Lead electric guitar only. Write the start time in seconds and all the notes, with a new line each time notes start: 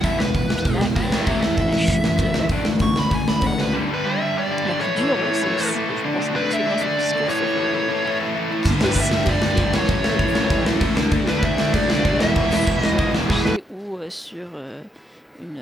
0.04 E5
0.19 B4
0.95 B4 G5
1.13 B4 G5
1.27 G4 E5
1.41 G4 E5
1.56 E5
2.82 C#6
2.99 B5
3.15 G#5
3.28 B5
3.46 F#5
3.61 B4
3.94 B4
4.08 E5
4.38 D5
4.81 C#5
6.36 B4
6.53 E5
6.82 D5
7.29 C#5
8.84 B4
9.00 E5
9.29 D5
9.75 C#5
11.29 B4
11.44 E5
11.74 D5
12.22 E5
12.82 D#5
13.29 G#4
13.44 B4